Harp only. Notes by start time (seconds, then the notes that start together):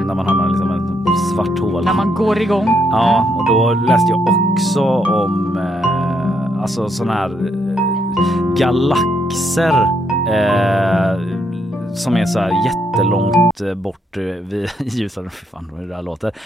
Already playing: C3 G3 A#3 D4 G4 A#4
0.27 G3
0.65 G4
1.05 F2
1.46 C3
1.85 A3
2.25 C4
2.66 C3
3.08 C4
3.48 A#2
3.87 F3
4.27 G3
4.66 D4
5.06 F3
5.45 D4
5.84 C3
6.24 G3
6.63 D#4
7.01 G4
7.39 G3
7.78 G4
8.17 F2
8.55 C3
8.95 A3
9.34 C4
9.73 C3
10.11 C4
10.52 A#2
10.90 F3
11.31 A#3
11.72 D4 D5
12.12 F3 F5
12.54 D4 A#5
12.93 A#2
13.35 F3